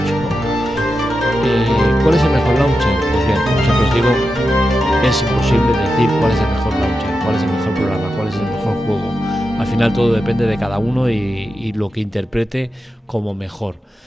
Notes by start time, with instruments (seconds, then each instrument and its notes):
Already playing: double bass section G1, harpsichord G2, cello section G2, viola section D4
0.01 harpsichord A#4
0.07 violin section A#4 A#5, mandolin A#4
0.17 harpsichord D5
0.30 double bass section A#1, cello section A#2, harpsichord A#2 C5, viola section D4, violin section G4 G5, mandolin G4
0.41 violin section A4 A5, mandolin A4
0.46 harpsichord D5
0.62 harpsichord A#4, violin section A#4 A#5
0.66 mandolin A#4
0.74 double bass section A1, harpsichord A2 G4, cello section A2, violin section C5 C6, mandolin C5
0.92 harpsichord D5
0.97 violin section D5 D6, mandolin D5
1.07 harpsichord A#4, violin section A#4 A#5, mandolin A#4
1.19 double bass section A#1, harpsichord A#2, cello section A#2, viola section G4, violin section C5 C6, mandolin C5
1.29 violin section A#4 A#5, mandolin A#4
1.36 harpsichord G4
1.42 violin section A4 A5, mandolin A4
1.52 harpsichord A#4
1.64 double bass section C2, harpsichord C3 A4, cello section C3, viola section G4, violin section A#4 A#5, mandolin A#4
1.76 violin section C5 C6, mandolin C5
1.82 harpsichord A#4
1.97 harpsichord G4, violin section A#4 A#5, mandolin A#4
2.09 double bass section D2, harpsichord D3 D4, cello section D3, violin section A4 A5, mandolin A4
2.21 violin section G4 G5, mandolin G4
2.26 harpsichord A#4
2.40 violin section F4, harpsichord G4
2.45 mandolin F4, violin section F5
2.55 double bass section C2, harpsichord C3, cello section C3, violin section A4 A5, mandolin A4, viola section A4
2.67 violin section A#4 A#5, mandolin A#4
2.71 harpsichord A4
2.79 violin section C5 C6, mandolin C5
2.86 harpsichord D#4
3.01 double bass section D2, harpsichord D3 D4, cello section D3, violin section A4 A5, viola section A4, mandolin A4
3.13 harpsichord A4, mandolin A#4, violin section A#4 A#5
3.31 harpsichord D#4, violin section C5, mandolin C5
3.36 violin section C6
3.45 double bass section C2, cello section C3, harpsichord C3 A3, viola section A4, mandolin D#5, violin section D#5 D#6
3.57 harpsichord A4, violin section F5 F6, mandolin F5
3.68 violin section D#5 D#6, mandolin D#5
3.76 harpsichord D#4
3.91 double bass section A#1, cello section A#2, harpsichord A#2, viola section G4, mandolin A#4, violin section A#4 A#5
4.02 harpsichord G4, violin section C5 C6, mandolin C5
4.13 mandolin D5, violin section D5 D6
4.22 harpsichord D5
4.35 double bass section C2, cello section C3, harpsichord C3 C5, viola section G4, mandolin A#4, violin section A#4 A#5
4.48 mandolin C5, violin section C5 C6, harpsichord D5
4.67 harpsichord G4, mandolin D5, violin section D6
4.71 violin section D5
4.81 double bass section D2, cello section D3, harpsichord D3 D4, viola section G4, mandolin A#4, violin section A#4 A#5
4.93 mandolin C5, violin section C5 C6, harpsichord D5
5.04 viola section F4, mandolin D5, violin section D5 D6
5.12 harpsichord G4
5.27 double bass section C2, harpsichord C3, cello section C3, viola section D#4, mandolin G4, violin section G4 G5
5.38 mandolin A4, violin section A4 A5
5.43 harpsichord G4
5.51 mandolin A#4, violin section A#4 A#5
5.58 harpsichord C5
5.73 double bass section D#2, harpsichord D#3 A#4, cello section D#3, viola section D#4, mandolin G4, violin section G4 G5
5.85 violin section A4 A5, mandolin A4, harpsichord C5
6.05 harpsichord G4
6.09 mandolin A#4, violin section A#4 A#5
6.20 double bass section C2, harpsichord C3, cello section C3, viola section D#4, mandolin A4, violin section A4 A5
6.32 mandolin G4, violin section G4 G5
6.38 harpsichord C4
6.55 harpsichord C4 D#4
6.70 double bass section D2, cello section D3, harpsichord D3, viola section C4, mandolin F#4, violin section F#4 F#5
6.83 mandolin G4, violin section G4 G5
6.88 harpsichord A4
7.05 mandolin A4, harpsichord C5, violin section A5
7.10 violin section A4
7.21 double bass section F#2, cello section F#3, harpsichord F#3 A#4, viola section C4, mandolin F#4, violin section F#4 F#5
7.34 mandolin G4, violin section G4 G5
7.40 harpsichord C5
7.48 mandolin A4, violin section A4 A5
7.58 harpsichord A4
7.75 double bass section D#2, cello section D#3, harpsichord D#3 D4, viola section C4, mandolin F#4, violin section F#4 F#5
7.95 harpsichord C5
8.13 harpsichord A4
8.32 double bass section G1, cello section G2, harpsichord G2, viola section A#3, mandolin G4, violin section G4 G5
8.39 harpsichord G3
8.47 harpsichord A#3
8.54 harpsichord D4
8.61 harpsichord A#4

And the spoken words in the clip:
eso, ¿no? Eh, ¿Cuál es el mejor launcher? Pues bien, como siempre os digo, es imposible decir cuál es el mejor launcher, cuál es el mejor programa, cuál es el mejor juego. Al final todo depende de cada uno y, lo que interprete como mejor.